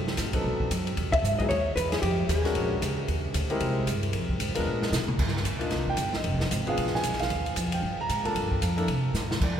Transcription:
0.00 0.17 F#2 medium
0.07 snare soft
0.17 0.43 A2 medium
0.17 kick soft
0.17 snare soft
0.17 hi-hat pedal medium
0.17 ride medium
0.33 0.68 F#3 medium
0.33 0.69 B3 soft
0.33 0.69 C4 soft
0.33 0.69 D#4 medium
0.33 0.69 A4 medium
0.33 kick soft
0.33 ride medium
0.44 0.69 B2 medium
0.44 kick soft
0.60 kick soft
0.71 0.96 F#2 medium
0.71 kick soft
0.71 hi-hat pedal medium
0.71 ride medium
0.87 ride soft
0.97 1.22 E2 medium
0.97 kick soft
0.97 ride medium
1.12 1.38 E5 loud
1.12 kick medium
1.12 ride medium
1.23 1.49 G#2 medium
1.23 hi-hat pedal medium
1.39 1.49 F#3 medium
1.39 1.49 B3 medium
1.39 1.50 D#4 medium
1.39 1.49 E4 medium
1.39 1.50 G#4 medium
1.39 1.43 D#5 medium
1.39 kick soft
1.39 ride soft
1.49 1.75 D#2 medium
1.49 1.74 C#5 medium
1.49 kick soft
1.49 ride medium
1.76 2.02 E2 medium
1.76 1.92 B4 medium
1.76 kick soft
1.76 hi-hat pedal soft
1.76 ride medium
1.92 2.01 G#4 medium
1.92 snare medium
1.92 ride soft
2.02 2.28 F2 medium
2.02 2.27 G4 medium
2.02 kick soft
2.02 ride medium
2.29 2.54 D#2 medium
2.29 2.74 G#4 medium
2.29 kick soft
2.29 hi-hat pedal medium
2.29 ride medium
2.45 2.80 G#3 medium
2.45 2.79 C#4 medium
2.45 2.80 D4 medium
2.45 2.80 F#4 medium
2.45 2.80 A#4 medium
2.45 snare soft
2.45 ride soft
2.55 2.80 A#1 medium
2.55 kick soft
2.55 ride medium
2.74 2.94 G4 medium
2.82 3.07 C#2 medium
2.82 kick soft
2.82 hi-hat pedal medium
2.82 ride medium
3.08 3.34 D#2 medium
3.08 kick soft
3.08 ride medium
3.34 3.60 D2 medium
3.34 kick soft
3.34 hi-hat pedal medium
3.34 ride medium
3.50 3.85 G#3 medium
3.50 3.85 C4 medium
3.50 3.85 E4 medium
3.50 3.85 G4 medium
3.50 3.85 A#4 medium
3.50 ride soft
3.60 3.86 C2 medium
3.60 kick soft
3.60 ride medium
3.87 4.13 G2 medium
3.87 kick soft
3.87 hi-hat pedal medium
3.87 ride medium
4.03 ride soft
4.13 4.39 F2 medium
4.13 kick soft
4.13 ride medium
4.29 kick soft
4.40 4.49 G#2 medium
4.40 kick soft
4.40 hi-hat pedal soft
4.40 ride medium
4.49 4.57 F2 medium
4.55 4.66 D#2 medium
4.55 4.90 G#3 medium
4.55 4.90 B3 medium
4.55 4.90 D4 medium
4.55 4.90 F4 medium
4.55 4.90 A#4 medium
4.55 ride medium
4.67 4.91 A#2 medium
4.82 snare medium
4.92 5.18 B2 medium
4.92 snare medium
4.92 hi-hat pedal medium
5.08 mid tom medium
5.19 5.44 G2 medium
5.19 kick medium
5.19 crash medium
5.28 snare soft
5.37 snare soft
5.45 5.70 D#2 medium
5.45 kick soft
5.45 hi-hat pedal soft
5.45 ride medium
5.59 5.95 A#3 medium
5.59 5.95 D4 medium
5.59 5.95 D#4 medium
5.59 5.95 F4 medium
5.59 5.86 D#5 medium
5.59 ride soft
5.71 5.97 C2 medium
5.71 kick soft
5.71 snare soft
5.71 ride medium
5.87 6.13 G5 medium
5.87 kick soft
5.97 6.23 G1 medium
5.97 kick soft
5.97 hi-hat pedal soft
5.97 ride medium
6.13 6.49 D#5 medium
6.13 snare soft
6.24 6.50 F1 medium
6.24 kick soft
6.24 ride medium
6.40 snare soft
6.51 6.77 G#1 medium
6.51 kick soft
6.51 hi-hat pedal medium
6.51 ride medium
6.67 7.01 B3 medium
6.67 7.02 D4 medium
6.67 7.02 F4 medium
6.67 7.02 G#4 medium
6.67 6.93 F5 medium
6.67 ride soft
6.77 7.03 A#1 medium
6.77 kick soft
6.77 ride medium
6.87 snare soft
6.95 7.19 G#5 medium
6.95 snare soft
7.03 7.29 B1 medium
7.03 kick soft
7.03 hi-hat pedal medium
7.03 ride medium
7.13 snare soft
7.19 7.54 F5 medium
7.19 snare soft
7.19 ride soft
7.30 7.56 D#2 medium
7.30 kick soft
7.30 ride medium
7.46 ride soft
7.56 7.82 F2 medium
7.56 kick soft
7.56 hi-hat pedal medium
7.56 ride medium
7.72 7.98 G5 medium
7.72 ride medium
7.82 7.97 G2 medium
7.82 kick soft
7.98 8.24 A#5 loud
7.98 muted upright bass stroke soft
8.09 8.34 G#2 medium
8.09 kick soft
8.09 hi-hat pedal medium
8.09 ride medium
8.24 8.59 A#3 medium
8.24 8.59 D4 medium
8.24 8.60 F4 medium
8.24 8.60 A4 medium
8.24 8.60 A5 medium
8.24 ride soft
8.35 8.61 G2 medium
8.35 kick soft
8.35 ride medium
8.51 kick medium
8.62 8.87 F2 medium
8.62 kick soft
8.62 hi-hat pedal medium
8.62 ride medium
8.77 8.87 A#3 medium
8.77 8.87 D4 medium
8.77 8.87 E4 medium
8.77 8.87 A4 medium
8.77 ride soft
8.88 9.13 C3 medium
8.88 kick soft
8.88 ride medium
9.14 9.40 A2 medium
9.14 snare soft
9.14 hi-hat pedal medium
9.31 snare medium
9.41 9.60 F2 medium
9.41 9.57 D5 medium
9.41 kick medium
9.41 crash medium

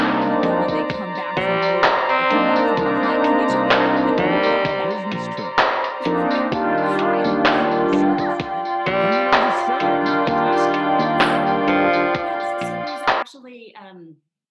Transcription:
0.00 0.33 C2 medium
0.00 0.62 A#3 medium
0.00 0.62 C4 medium
0.00 0.61 D4 loud
0.00 0.63 D#4 loud
0.00 6.48 C5 medium
0.00 6.48 D5 medium
0.00 6.48 A#5 medium
0.21 tambourine soft
0.43 0.61 F2 loud
0.43 closed hi-hat medium
0.68 0.79 D3 medium
0.68 0.79 A#3 medium
0.68 0.80 C4 medium
0.68 0.80 D#4 medium
0.68 kick medium
0.68 tambourine medium
0.90 kick loud
0.90 closed hi-hat medium
0.90 tambourine soft
1.15 tambourine soft
1.37 1.55 A#1 medium
1.37 1.94 G3 loud
1.37 kick loud
1.37 closed hi-hat medium
1.62 tambourine medium
1.84 clap loud
1.84 closed hi-hat medium
1.84 tambourine soft
2.09 2.65 C4 medium
2.09 closed hi-hat soft
2.09 tambourine soft
2.30 2.72 A#3 medium
2.30 2.72 C4 medium
2.30 2.72 D4 medium
2.30 2.73 D#4 medium
2.30 closed hi-hat medium
2.56 tambourine medium
2.76 2.96 C2 loud
2.76 4.37 A#3 medium
2.76 4.37 C4 medium
2.76 4.36 D4 medium
2.76 4.38 D#4 loud
2.76 kick loud
2.76 closed hi-hat medium
2.76 tambourine soft
3.03 tambourine soft
3.24 closed hi-hat medium
3.49 4.08 C2 medium
3.49 tambourine medium
3.71 clap loud
3.71 closed hi-hat medium
3.71 tambourine soft
3.96 tambourine soft
4.18 4.36 F2 loud
4.18 4.90 G3 loud
4.18 kick medium
4.18 closed hi-hat medium
4.42 4.54 D3 medium
4.42 4.54 A#3 medium
4.42 4.54 C4 medium
4.42 4.55 D#4 medium
4.42 tambourine medium
4.65 kick loud
4.65 closed hi-hat medium
4.65 tambourine soft
4.90 tambourine soft
5.11 5.30 A#1 medium
5.11 closed hi-hat medium
5.37 tambourine medium
5.59 clap loud
5.59 closed hi-hat medium
5.59 tambourine soft
5.84 closed hi-hat soft
5.84 tambourine soft
6.05 6.24 F2 medium
6.05 6.47 A#3 medium
6.05 6.47 C4 medium
6.05 6.47 D4 medium
6.05 6.47 D#4 medium
6.05 closed hi-hat medium
6.31 tambourine medium
6.50 6.71 D#2 loud
6.50 8.11 D#3 loud
6.50 8.12 G3 medium
6.50 8.12 D4 medium
6.50 13.23 F4 medium
6.50 8.13 F4 loud
6.50 13.23 D5 medium
6.50 13.23 G5 medium
6.50 kick loud
6.50 closed hi-hat medium
6.50 tambourine soft
6.78 tambourine soft
6.99 closed hi-hat medium
7.25 7.84 D#2 medium
7.25 tambourine medium
7.46 clap loud
7.46 closed hi-hat medium
7.46 tambourine soft
7.71 tambourine soft
7.93 8.11 G2 loud
7.93 closed hi-hat medium
8.17 8.29 D#3 medium
8.17 8.29 G3 medium
8.17 8.29 D4 medium
8.17 8.29 F4 medium
8.17 kick medium
8.17 tambourine soft
8.40 kick loud
8.40 closed hi-hat medium
8.40 tambourine soft
8.65 tambourine soft
8.86 9.05 A#1 medium
8.86 9.43 G3 loud
8.86 kick loud
8.86 closed hi-hat medium
9.12 tambourine medium
9.33 clap loud
9.33 closed hi-hat medium
9.33 tambourine soft
9.59 closed hi-hat soft
9.59 tambourine soft
9.80 10.22 D#3 medium
9.80 10.22 G3 medium
9.80 10.22 D4 medium
9.80 10.22 F4 medium
9.80 closed hi-hat medium
10.06 tambourine medium
10.25 10.46 D#2 loud
10.25 11.86 D#3 medium
10.25 11.87 G3 medium
10.25 11.87 D4 medium
10.25 11.88 F4 loud
10.25 13.23 F5 medium
10.25 kick loud
10.25 closed hi-hat medium
10.25 tambourine soft
10.53 tambourine soft
10.74 closed hi-hat medium
10.99 11.58 D#2 medium
10.99 tambourine medium
11.21 clap loud
11.21 closed hi-hat medium
11.21 tambourine soft
11.46 tambourine soft
11.67 11.86 G2 loud
11.67 12.25 F3 medium
11.67 closed hi-hat medium
11.93 12.04 D#3 medium
11.93 12.04 G3 medium
11.93 12.05 D4 medium
11.93 12.05 F4 medium
11.93 tambourine medium
12.15 kick loud
12.15 closed hi-hat medium
12.15 tambourine soft
12.40 tambourine soft
12.61 12.80 A#1 medium
12.61 closed hi-hat medium
12.87 tambourine medium
13.08 clap loud
13.08 closed hi-hat medium
13.08 tambourine soft

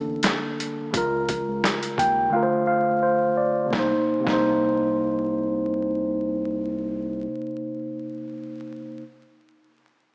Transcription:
0.00 0.20 A1 medium
0.00 0.89 D3 medium
0.00 0.90 A#3 medium
0.00 0.91 D4 medium
0.00 0.92 A4 medium
0.23 snare loud
0.23 closed hi-hat medium
0.60 closed hi-hat medium
0.91 1.42 C#2 loud
0.91 2.29 C#3 medium
0.91 2.30 G#3 medium
0.91 kick loud
0.91 closed hi-hat medium
0.95 2.31 F4 medium
0.95 2.32 A#4 medium
1.29 kick medium
1.29 closed hi-hat medium
1.48 1.62 C#2 medium
1.64 snare loud
1.64 closed hi-hat medium
1.83 closed hi-hat medium
1.98 2.29 D#2 medium
1.98 2.31 G5 medium
1.98 kick medium
1.98 closed hi-hat medium
2.30 3.68 D3 medium
2.30 3.69 A3 medium
2.30 2.65 F5 medium
2.34 3.70 F4 medium
2.34 2.42 A#4 medium
2.43 3.01 C5 medium
2.67 3.00 F5 medium
3.03 3.35 C5 medium
3.37 3.70 D5 medium
3.66 3.90 C3 medium
3.70 3.94 C2 loud
3.70 3.92 A#3 medium
3.70 kick loud
3.70 snare medium
3.75 3.95 D#4 medium
3.79 3.97 C5 medium
4.20 7.94 C3 medium
4.24 7.28 C2 loud
4.24 7.97 A#3 medium
4.24 kick loud
4.24 snare medium
4.29 7.99 D#4 medium
4.33 8.01 C5 medium

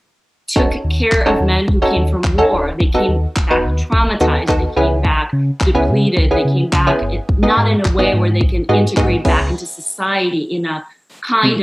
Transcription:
0.56 0.74 D#1 loud
0.56 0.96 C#4 medium
0.56 0.96 D#4 medium
0.56 0.96 F#4 medium
0.56 0.96 A4 loud
0.56 kick loud
0.84 1.02 D#2 loud
1.12 1.21 D#1 medium
1.12 kick loud
1.12 clap loud
1.26 1.35 D#1 medium
1.26 1.58 C#4 medium
1.26 1.58 D#4 medium
1.26 1.58 F#4 medium
1.26 1.58 A4 loud
1.40 1.58 D#2 loud
1.68 1.86 D#1 loud
1.68 kick loud
1.82 2.14 C#4 medium
1.82 2.14 D#4 medium
1.82 2.14 F#4 medium
1.82 2.14 A4 medium
1.96 2.14 D#2 loud
2.24 2.42 D#2 loud
2.24 kick loud
2.24 clap loud
2.38 2.70 C#4 medium
2.38 2.70 D#4 medium
2.38 2.71 F#4 medium
2.38 2.71 A4 loud
2.52 2.71 D1 medium
2.80 2.99 D#1 loud
2.80 kick loud
2.94 3.26 B3 medium
2.94 3.27 D#4 medium
2.94 3.27 F#4 medium
2.94 3.27 A4 medium
3.08 3.26 D#2 loud
3.36 3.46 D#1 loud
3.36 kick loud
3.36 clap loud
3.50 3.66 D#1 loud
3.50 3.91 B3 medium
3.50 3.91 D#4 medium
3.50 3.91 F#4 medium
3.50 3.91 B4 medium
3.64 3.83 D#2 loud
3.92 4.11 D#1 medium
3.92 kick loud
4.20 4.39 D#2 loud
4.20 4.37 B3 medium
4.20 4.37 D#4 medium
4.20 4.37 F#4 medium
4.20 4.37 A4 medium
4.48 4.67 D#2 medium
4.48 4.73 B3 medium
4.48 4.73 D#4 medium
4.48 4.73 F#4 medium
4.48 4.73 A4 loud
4.48 kick loud
4.48 clap loud
4.76 5.13 C#2 loud
4.76 5.55 B3 medium
4.76 5.55 C#4 medium
4.76 5.55 E4 medium
4.76 5.55 G#4 medium
5.05 kick loud
5.33 5.51 C#3 loud
5.61 5.70 C#2 loud
5.61 kick loud
5.61 clap loud
5.74 5.90 C#2 medium
5.74 6.07 B3 medium
5.74 6.07 C#4 medium
5.74 6.07 E4 medium
5.74 6.07 G#4 loud
5.89 6.07 C#3 medium
6.17 6.35 C#2 loud
6.17 kick loud
6.31 6.63 B3 medium
6.31 6.63 C#4 medium
6.31 6.63 E4 medium
6.31 6.63 G#4 loud
6.45 6.63 C#3 loud
6.73 6.91 C#3 loud
6.73 kick loud
6.73 clap loud
6.87 7.19 B3 medium
6.87 7.19 C#4 medium
6.87 7.19 E4 medium
6.87 7.19 G#4 loud
7.01 7.19 G1 medium
7.29 7.47 G#1 loud
7.29 kick loud
7.43 7.75 B3 medium
7.43 7.75 D#4 medium
7.43 7.75 F#4 medium
7.43 7.75 G#4 medium
7.57 7.75 G#2 loud
7.85 7.94 G#1 loud
7.85 kick loud
7.85 clap loud
7.99 8.08 G#1 medium
7.99 8.39 B3 medium
7.99 8.39 D#4 medium
7.99 8.39 F#4 medium
7.99 8.39 G#4 medium
8.13 8.43 G#2 loud
8.41 8.59 G#1 loud
8.41 kick loud
8.69 8.87 G#2 medium
8.69 8.85 B3 medium
8.69 8.85 D#4 medium
8.69 8.85 F#4 medium
8.69 8.85 G#4 medium
8.97 9.15 G#2 medium
8.97 9.21 B3 medium
8.97 9.21 D#4 medium
8.97 9.21 F#4 medium
8.97 9.21 G#4 loud
8.97 kick loud
8.97 clap loud
9.25 9.51 C#2 medium
9.25 9.51 B3 medium
9.25 9.51 C#4 medium
9.25 9.51 E4 medium
9.25 9.51 G#4 medium
9.25 kick loud
9.25 crash medium

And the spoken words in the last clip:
took care of men who came from war. They came back traumatized. They came back depleted. They came back in, not in a way where they can integrate back into society in a kind Hmm.